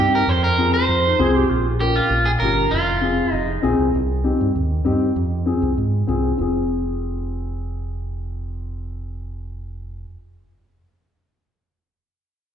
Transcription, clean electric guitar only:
Already playing: G4
0.15 A#4
0.29 C5
0.44 A#4
0.74 C5
1.80 G4
1.96 F4
2.25 G#4
2.40 A#4
2.71 F4
3.34 D#4

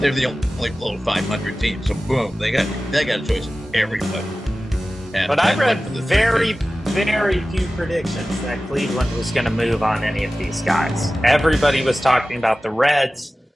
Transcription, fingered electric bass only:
0.18 D2
0.43 E1
0.88 B1
1.14 G#1
1.61 B1
1.86 G#1
2.32 A1
2.57 B1
3.02 D2
3.29 D2
3.75 A2
3.99 F#2
4.46 A2
4.72 F#2
5.17 G2
5.42 A2
5.88 C3
6.14 A1
6.60 E2
6.84 C#2
7.32 E2
7.57 E1
8.02 A1
8.27 B1
8.73 D2
9.00 A1
11.53 A1

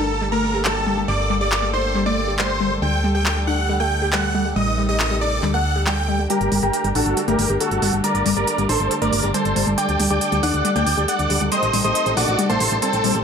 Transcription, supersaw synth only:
0.00 A4
0.32 A#4
0.65 A4
1.08 D5
1.41 D5
1.73 C5
2.06 D5
2.39 C5
2.82 G5
3.15 G5
3.47 F#5
3.80 G5
4.13 F#5
4.56 D#5
4.89 D#5
5.21 D5
5.54 F#5
5.87 G5
6.30 G4 A#4
6.63 G4 A#4
6.95 F#4 A4
7.28 G4 A#4
7.61 F#4 A4
8.04 A#4 D5
8.37 A#4 D5
8.69 A4 C5
9.02 A#4 D5
9.34 A4 C5
9.78 D5 G5
10.10 D5 G5
10.43 D5 F#5
10.76 D5 G5
11.08 D5 F#5
11.52 C5 D#5
11.84 C5 D#5
12.17 F#4 D5
12.49 A4 C5
12.82 C4 A4

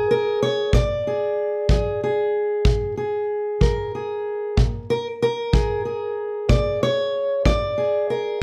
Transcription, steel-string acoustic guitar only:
Already playing: F3 G#4
0.11 A#4
0.42 C#5
0.74 A#2 D5
1.07 G#4
1.70 F3 G#4
2.04 G#4
2.65 A#2
2.97 G#4
3.61 F3 A#4
3.95 G#4
4.57 A#2
4.90 A#4
5.22 A#4
5.53 F3 G#4
5.85 G#4
6.49 A#2 D5
6.83 C#5
7.46 F3 D5
7.78 G#4
8.10 A#4

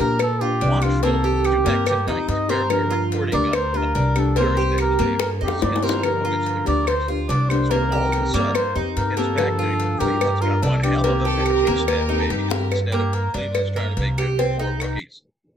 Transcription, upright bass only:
0.00 A#2
0.61 C2
1.66 G2
2.07 F2
2.28 G2
3.33 D2
3.95 C2
5.00 G2
5.41 F2
5.63 G2
6.67 D2
7.29 C2
8.34 G2
8.75 F2
8.96 G2
10.01 G2
10.62 C2
11.67 D#2
12.30 G2
13.34 G2
13.97 C2

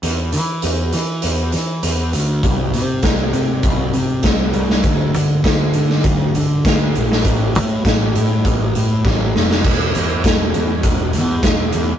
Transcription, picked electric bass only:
0.03 E2
0.33 E3
0.64 E2
0.94 E3
1.24 E2
1.54 E3
1.83 E2
2.13 D2
2.43 C2
2.74 C3
3.03 C2
3.33 C3
3.63 C2
3.94 C3
4.24 C2
4.54 C2
4.84 D2
5.14 D3
5.44 D2
5.75 D3
6.04 D2
6.35 D3
6.65 D2
6.96 A#1
7.25 A1
7.56 A2
7.85 A1
8.15 A2
8.45 A1
8.76 A2
9.05 A1
9.36 F1
9.64 E1
9.95 E2
10.24 E1
10.55 E2
10.84 E1
11.14 E2
11.43 E1
11.74 E2

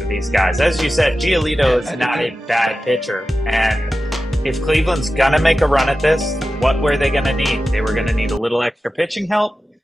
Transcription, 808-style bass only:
Already playing: A#1
0.37 A#1
0.58 A#1
1.00 A#1
1.42 A#1
3.29 G#1
3.71 G#1
3.92 G#1
4.33 G1
4.75 G#1
5.37 G#1
5.58 G#1
6.62 G#1
7.04 G#1
7.25 G#1
7.67 G#1
8.08 G#1

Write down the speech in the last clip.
of these guys. As you said, Giolito yeah, is not a bad pitcher, and if Cleveland's gonna make a run at this, what were they gonna need? They were gonna need a little extra pitching help,